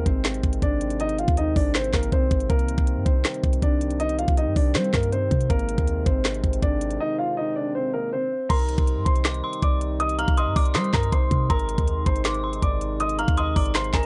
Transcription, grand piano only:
0.06 C4 C5
0.63 D4 D5
1.01 D#4 D#5
1.19 F4 F5
1.37 D#4 D#5
1.56 D4 D5
1.75 C4 C5
1.94 A#3 A#4
2.13 C4 C5
2.49 A#3 A#4
3.05 C4 C5
3.63 D4 D5
4.00 D#4 D#5
4.19 F4 F5
4.37 D#4 D#5
4.56 D4 D5
4.75 C4 C5
4.93 A#3 A#4
5.12 C4 C5
5.50 A#3 A#4
6.06 C4 C5
6.62 D4 D5
7.00 D#4 D#5
7.19 F4 F5
7.37 D#4 D#5
7.56 D4 D5
7.75 C4 C5
7.93 A#3 A#4
8.13 C4 C5
8.49 A#4 A#5
9.05 C5 C6
9.62 D5 D6
10.00 D#5 D#6
10.19 F5 F6
10.37 D#5 D#6
10.56 D5 D6
10.75 C5 C6
10.94 A#4 A#5
11.12 C5 C6
11.50 A#4 A#5
12.06 C5 C6
12.62 D5 D6
13.00 D#5 D#6
13.19 F5 F6
13.38 D#5 D#6
13.56 D5 D6
13.75 C5 C6
13.94 A#4 A#5

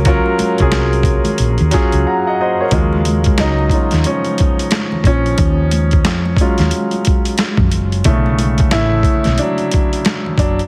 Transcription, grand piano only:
Already playing: F#3 C#4 F4 G#4 A#4
0.05 F#3 C#4 F4 A#4
0.59 F#3 C#4 F4 G#4
1.71 F#3 C#4 F4 G#4
2.07 F#5 A#5
2.27 D#5 F#5
2.41 C5 D#5
2.61 A#4 C#5
2.73 C#3 F#3 G#3 C#4 F4
3.40 F#3 D#4
3.73 F#3 G#3 C#4 F4
4.06 F3 C#4
5.07 F3 C#4
6.41 F#3 G#3 C#4 F4
8.05 C#3 D3 E3 A3 C#4
8.72 A3 E4
9.39 F#3 D4
10.39 F#3 D4

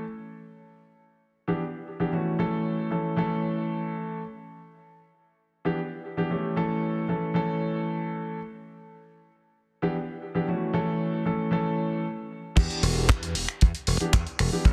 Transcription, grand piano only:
1.48 E3 B3 D4 G4
2.00 E3 B3 D4 G4
2.12 E3 A3 C#4 F#4
2.39 E3 A3 C#4 A4
2.90 E3 A3 C#4 A4
3.16 E3 A3 C#4 A4
5.65 E3 B3 D4 G4
6.17 E3 B3 D4 G4
6.30 E3 A3 C#4 G4
6.56 E3 A3 C#4 A4
7.08 E3 A3 C#4 A4
7.34 E3 A3 C#4 A4
9.82 E3 B3 D4 G4
10.35 E3 B3 D4 G4
10.48 E3 A3 C#4 F#4
10.73 E3 A3 C#4 A4
11.25 E3 A3 C#4 A4
11.51 E3 A3 C#4 A4
12.56 E3 B3 D4 G4
14.00 E3 B3 D4 G4
14.52 E3 B3 D4 G4
14.65 E3 A3

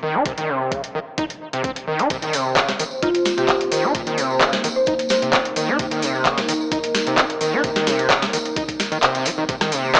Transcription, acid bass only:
0.03 D#3
0.15 D#4
0.26 C3
0.38 D#3
0.49 C3
0.72 C#3
0.95 D#3
1.18 D#4
1.53 C3
1.64 C4
1.87 D#3
1.99 D#4
2.10 C3
2.22 D#3
2.33 C3
2.56 C#3
2.68 C3
2.79 D#3
3.02 D#4
3.38 C3
3.49 C4
3.72 D#3
3.84 D#4
3.95 C3
4.07 D#3
4.18 C3
4.41 C#3
4.53 C3
4.64 D#3
4.87 D#4
5.22 C3
5.33 C4
5.56 D#3
5.68 D#4
5.79 C3
5.91 D#3
6.02 C3
6.26 C#3
6.38 C3
6.49 D#3
6.72 D#4
7.07 C3
7.18 C4
7.41 D#3
7.53 D#4
7.64 C3
7.76 D#3
7.87 C3
8.10 C#3
8.22 C3
8.33 D#3
8.56 D#4
8.92 D#3
9.03 C3
9.26 G3
9.38 D#3
9.49 C3
9.61 D#3
9.72 C3
9.95 C#3

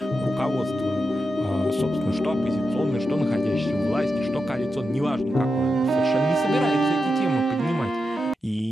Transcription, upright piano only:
Already playing: C2 G2 C4 D#4 G4
0.11 C2
0.26 D#4
0.39 C4
0.54 G4
0.68 G2
0.81 D#4
0.95 C4
1.09 G4
1.36 D#4
1.50 C4
1.64 G4
1.78 D#2
1.92 D4
2.05 A#3
2.20 G4
2.33 A#2
2.48 D4
2.62 A#3
2.77 G4
3.06 D4
3.20 A#3
3.36 G4
3.52 D#2
3.65 D4
3.82 A#3
3.97 G4
4.12 A#2
4.27 D4
4.44 A#3
4.59 G4
4.89 D4
5.03 A#3
5.19 G4
5.34 C2
5.91 C4
6.48 D#3 G4

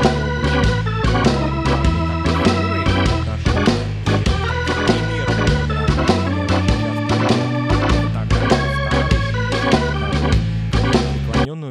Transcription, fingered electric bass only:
0.02 D2
0.42 D2
0.64 A1
1.04 A1
1.24 C#2
1.65 C#2
1.84 E2
2.25 E2
2.45 F#2
2.86 F#2
3.06 E1
3.46 E1
3.66 G#1
4.07 G#1
4.26 E1
4.87 A1
5.28 A1
5.47 D2
5.88 D2
6.08 F#2
6.49 F#2
6.69 A2
7.10 A2
7.29 B2
7.70 G#1
7.90 A1
8.31 A1
8.51 C#2
8.91 C#2
9.11 A1
9.72 D2
10.13 D2
10.33 A1
10.73 A1
10.93 C#2
11.35 C#2

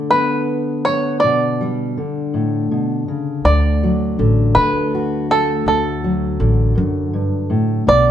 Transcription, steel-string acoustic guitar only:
Already playing: D3 A3
0.13 B3
0.88 B3
1.24 B2
1.61 G3
1.97 D3
2.34 A2
2.71 B2
3.08 C#3
3.46 D2
3.83 F#3
4.19 D3
4.56 A3
4.95 F#4
5.30 A3
5.67 D2
6.04 F#3
6.40 D3
6.75 F#2
7.13 G2
7.50 A2
7.87 B2

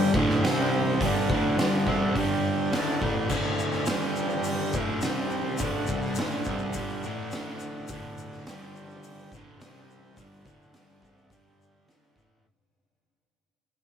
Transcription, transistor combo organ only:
Already playing: G4 D5 G5
0.42 G4 C5 G5
1.03 A4 D5 F#5
2.18 G4 D5 G5
2.76 A4 D5 F#5 A5
3.05 F#5
3.89 G4 D5 G5
5.06 G4 C5 G5
5.61 A4 D5 F#5
8.47 G4 D5 G5
9.58 G4 C5 G5
10.20 A4 D5 F#5
11.32 G4 D5 G5
11.87 A4 D5 F#5

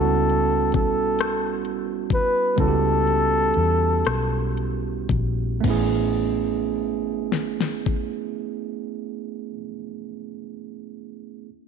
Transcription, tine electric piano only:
Already playing: G3 B3 C#4 E4 F#4
2.56 G3 B3 C#4 E4
2.61 F#4
2.68 G4
5.61 A3 B3
5.65 C#4 E4
5.70 G#4

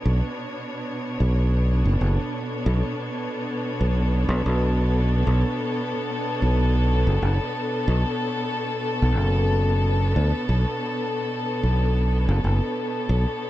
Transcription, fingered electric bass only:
0.05 B1
1.20 B1
1.85 F#1
2.01 F#1
2.66 B1
3.81 B1
4.29 B1
4.46 B1
5.27 B1
6.42 B1
7.07 F#1
7.22 F#1
7.88 B1
9.02 B1
9.18 F#1
10.16 D2
10.49 B1
11.63 B1
12.29 F#1
12.44 F#1
13.09 B1

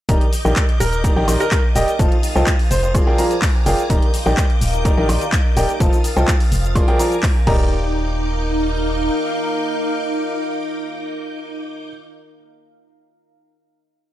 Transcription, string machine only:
0.09 D#5 D6 G6
1.99 F5 D#6 A6
2.95 G#5 A#5 D6
3.90 D#5 G6
5.80 F5 D#6 A6
6.75 G#5 A#5 D6
7.47 D#4 D6 G6

